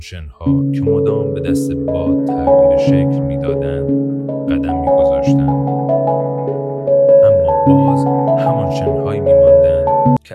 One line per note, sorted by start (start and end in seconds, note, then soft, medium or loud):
0.46 2.83 C#3 medium
0.46 0.86 C#4 medium
0.87 1.48 A4 soft
1.08 1.48 G#4 medium
1.48 1.88 C#4 medium
1.88 2.47 D#5 soft
2.07 2.47 C#4 medium
2.29 2.87 F#5 soft
2.47 2.87 C#5 medium
2.47 3.08 G#5 soft
2.86 5.23 C#3 medium
2.86 3.27 C#4 medium
3.48 3.88 G#4 medium
3.89 4.28 C#4 medium
4.29 4.87 D#5 soft
4.47 4.87 C#4 medium
4.69 5.27 F#5 soft
4.87 5.27 C#5 soft
4.87 5.47 G#5 soft
5.26 7.62 C#3 medium
5.26 5.67 C#4 medium
5.48 6.06 G#5 soft
5.67 6.28 F#5 soft
5.89 6.29 E5 medium
6.07 6.68 G#5 medium
6.48 6.87 G#4 medium
6.87 7.07 C#5 medium
7.09 7.48 C#5 medium
7.48 8.07 A5 soft
7.66 10.02 C#3 medium
7.66 8.07 C#4 medium
7.88 8.45 G#5 soft
8.06 8.68 F#5 soft
8.28 8.68 E5 medium
8.46 9.07 G#5 medium
8.87 9.26 G#4 medium
9.26 9.46 C#5 medium
9.47 9.87 C#5 medium
9.87 10.17 A5 medium
10.05 10.17 C#3 medium
10.05 10.17 B3 medium